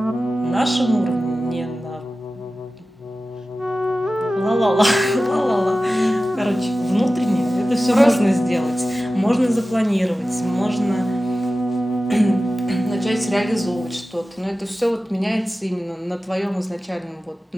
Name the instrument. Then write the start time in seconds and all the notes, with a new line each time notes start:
duduk
Already playing: B2 A3
0.13 B3
2.91 B2
3.54 F#4
4.08 A4
4.32 G4
5.17 F#4
6.36 C4
6.49 B3
10.14 B2 B3